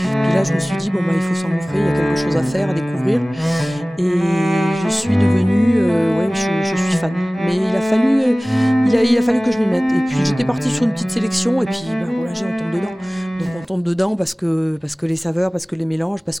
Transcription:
\new Staff \with { instrumentName = "Cello" } { \clef bass \time 4/4 \key g \major \tempo 4 = 71 <cis a>8 e16 g16 fis8. e16 <d, d>8. c16 d8 c16 b,16 | e16 d16 e16 fis16 g8. a16 <g, b>8 b8 a8 g8 | fis16 e16 fis16 g16 a8. b16 <a, c'>8 b8 a8 c'8 | d16 c16 d16 e16 fis8. g16 a16 b16 a8 g16 fis8 e16 | }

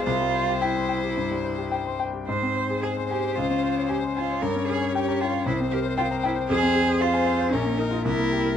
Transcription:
<<
  \new Staff \with { instrumentName = "Grand piano" } { \time 4/4 \key c \phrygian \tempo 4 = 113 c,16 g16 c''16 g'16 g''16 c'''16 g''16 g'16 g,16 g16 c''16 g'16 g''16 c'''16 g''16 g'16 | aes,16 c'16 c''16 aes'16 aes''16 c'''16 aes''16 c''16 des,16 des'16 c''16 des''16 aes''16 c'''16 aes''16 des''16 | g,16 des'16 bes'16 des''16 g''16 bes''16 g''16 des''16 c,16 c'16 bes'16 c''16 g''16 bes''16 g''16 c''16 | f,16 c'16 aes'16 c''16 f''16 aes''16 f''16 c''16 bes,,16 bes16 bes'16 f'16 c,16 bes16 g'16 bes'16 | }
  \new Staff \with { instrumentName = "Violin" } { \time 4/4 \key c \phrygian c''2.~ c''8 r8 | c''1 | des''2 c''2 | c''4 c''4 bes'4 bes'4 | }
  \new Staff \with { instrumentName = "Cello" } { \time 4/4 \key c \phrygian f'4 e'2 r4 | c''4 aes'8 g'8 f'4 g'8 f'8 | bes'8 aes'8 g'8 f'8 e'8 g'8 f'8 e'8 | aes'4 f'4 des'8 ees'8 e'4 | }
>>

